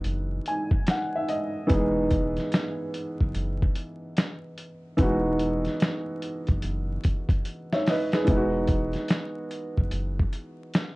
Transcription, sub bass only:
0.05 F#1
1.70 E1
3.20 F#1
3.35 F#1
4.99 E1
6.49 F#1
6.64 F#1
8.28 E1
9.78 F#1
9.92 F#1

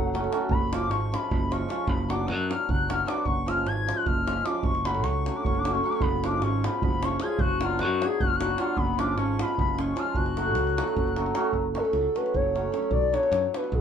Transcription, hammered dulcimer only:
Already playing: F#3
0.14 F#3 A3 C#4 F#4
0.32 F#3 A3 C#4 F#4
0.72 F3 G#3 C#4 F4
1.12 F3 G#3 C#4 F4
1.51 F3 G#3 C#4 F4
1.69 F3 G#3 C#4 F4
2.09 F#3 B3 D4 F#4
2.50 F#3 B3 D4 F#4
2.88 F#3 B3 D4 F#4
3.06 F#3 B3 D4 F#4
3.46 F3 G#3 C#4 F4
3.87 F3 G#3 C#4 F4
4.26 F3 G#3 C#4 F4
4.45 F3 G#3 C#4 F4
4.85 F#3 A3 C#4 F#4
5.26 F#3 A3 C#4 F#4
5.66 F#3 A3 C#4 F#4
5.83 F#3 A3 C#4 F#4
6.24 F3 G#3 C#4 F4
6.65 F3 G#3 C#4 F4
7.04 F3 G#3 C#4 F4
7.22 F3 G#3 C#4 F4
7.61 F#3 B3 D4 F#4
8.02 F#3 B3 D4 F#4
8.40 F#3 B3 D4 F#4
8.58 F#3 B3 D4 F#4
8.98 F3 G#3 C#4 F4
9.39 F3 G#3 C#4 F4
9.78 F3 G#3 C#4 F4
9.96 F3 G#3 C#4 F4
10.37 F#3 A3 C#4 F#4
10.77 F#3 A3 C#4 F#4
11.16 F#3 A3 C#4 F#4
11.34 F#3 A3 C#4 F#4
11.74 F#3 A3 C#4 F#4
12.15 F#3 A3 C#4 F#4
12.55 F#3 A3 C#4 F#4
12.72 F#3 A3 C#4 F#4
13.13 F#3 B3 D4 F#4
13.54 F#3 B3 D4 F#4

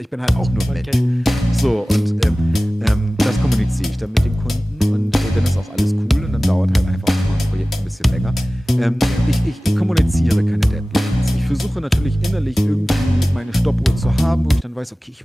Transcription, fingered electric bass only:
0.28 B1
0.93 B2
1.26 B1
1.41 A#1
1.90 G#2
2.23 E2
2.38 E2
2.54 G#2
3.19 G#2
3.35 B1
4.16 G#1
4.81 G#2
5.13 G#1
5.29 F#1
5.78 G#2
6.10 C#2
6.27 C#2
6.43 F#2
7.07 F#2
7.23 G#1
8.04 B1
8.68 B2
9.01 B1
9.17 A#1
9.66 G#2
9.98 E2
10.13 E2
10.31 G#2
10.94 G#2
11.11 B1
11.92 G#1
12.57 G#2
12.89 G#1
13.06 F#1
13.54 A#1
13.86 B1
14.02 B1
14.18 D#2

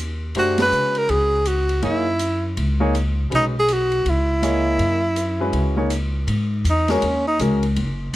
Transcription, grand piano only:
0.36 A3 D4 G4 C5
0.59 G#3 C#4 F#4 B4
1.82 A#3 D#4 G#4 C#5
2.80 A#3 D#4 G#4 C#5
3.30 G#3 C#4 F#4 B4
4.42 A#3 G#4 C#5 D#5
5.40 G#3 C#4 F#4 B4
5.77 A#3 D#4 G#4 C#5
6.89 G#3 C#4 F#4 A#4
7.40 G#3 C#4 F#4 A#4

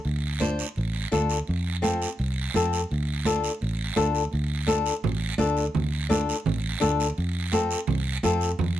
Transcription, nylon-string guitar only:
0.40 D4 F4 C5
1.11 D4 F4 A4
1.82 C4 F4 A4
2.55 C4 F4 A4
3.26 D4 F4 A4
3.96 D4 F4 A4
4.67 D4 F4 A4
5.38 D4 F4 A4
6.09 D4 F4 A4
6.80 D4 F4 A4
7.52 C4 F4 A4
8.23 C4 F4 A4

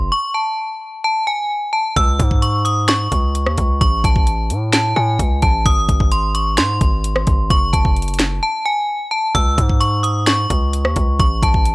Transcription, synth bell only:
0.12 C#6
0.34 A5
1.04 A5
1.27 G#5
1.73 A5
1.97 E6
2.42 C#6
2.65 D#6
2.88 C#6
3.81 C#6
4.05 A5
4.73 A5
4.96 G#5
5.42 A5
5.66 D#6
6.12 C6
6.35 C#6
6.58 C6
7.51 C#6
7.73 A5
8.43 A5
8.66 G#5
9.11 A5
9.35 E6
9.80 C#6
10.03 D#6
10.27 C#6
11.20 C#6
11.43 A5

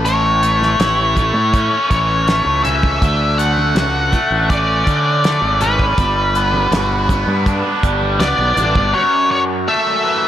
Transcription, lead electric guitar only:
0.05 C#5
1.90 C#5
2.64 E5
3.38 F#5
4.50 D5
5.61 B4
7.46 A4
8.20 D5
8.94 C#5
9.31 C#5
9.68 E5

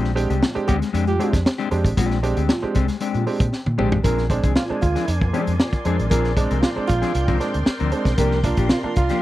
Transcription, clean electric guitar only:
Already playing: G#3 C4 D4 G4
0.16 muted clean electric guitar stroke
0.30 G#3 C4 D4 G4
0.55 muted clean electric guitar stroke
0.67 G#3 C4 D4 G4
0.82 muted clean electric guitar stroke
0.93 G#3 C4 D4 G4
1.07 muted clean electric guitar stroke
1.19 G#3 C4 D4 G#4
1.32 muted clean electric guitar stroke
1.45 muted clean electric guitar stroke
1.58 G#3 C4 D4 G4
1.85 muted clean electric guitar stroke
1.97 G#3 C4 D4 G4
2.23 muted clean electric guitar stroke
2.37 G#3 C4 D4 G4
2.63 muted clean electric guitar stroke
2.75 G#3 C4 D4 G4
2.89 muted clean electric guitar stroke
3.01 G#3 C4 D4 G4
3.27 muted clean electric guitar stroke
3.41 muted clean electric guitar stroke
3.53 muted clean electric guitar stroke
3.66 muted clean electric guitar stroke
3.78 G#3 C4 D4 G4
3.92 muted clean electric guitar stroke
4.04 F3 C4 D4 G#4
4.30 muted clean electric guitar stroke
4.44 F3 C4 D4 G#4
4.56 muted clean electric guitar stroke
4.70 muted clean electric guitar stroke
4.95 F3 C4 D4 G#4
5.21 muted clean electric guitar stroke
5.33 F3 C4 D4 G#4
5.48 muted clean electric guitar stroke
5.73 muted clean electric guitar stroke
5.85 F3 C4 D4 G#4
5.99 muted clean electric guitar stroke
6.11 F3 C4 D4 G#4
6.37 muted clean electric guitar stroke
6.51 F3 C4 D4 A#4
6.76 muted clean electric guitar stroke
7.02 F3 C4 D4 G#4
7.28 F3 C4 D4 A#4
7.41 muted clean electric guitar stroke
7.54 muted clean electric guitar stroke
7.66 muted clean electric guitar stroke
7.80 F3 C4 D4 A#4
8.07 muted clean electric guitar stroke
8.19 F3 A#3 D4 G4
8.44 muted clean electric guitar stroke
8.59 F3 A#3 D4 G4
8.71 muted clean electric guitar stroke
8.84 muted clean electric guitar stroke
9.10 F3 A#3 D4 G4

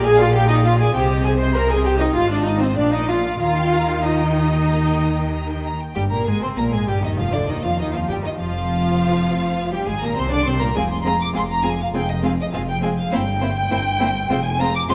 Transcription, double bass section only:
Already playing: A#1
0.94 C2
2.15 G#1
2.76 A#1
3.41 D#2
5.96 G1
6.27 G#1
6.57 A#1
6.88 G1
7.18 F1
7.50 D#2
7.79 D#2
8.10 G1
8.39 F1
9.88 G#1
10.17 C2
10.46 C2
10.76 F1
11.35 F1
11.93 F1
12.52 F1
13.12 G1
13.71 G1
14.31 F1
14.90 F1

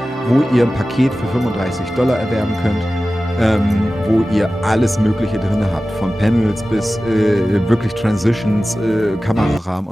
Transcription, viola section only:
Already playing: D4 G4
1.10 A4
1.79 C4
4.55 A#3
6.61 A#4
9.37 A3
9.55 A3

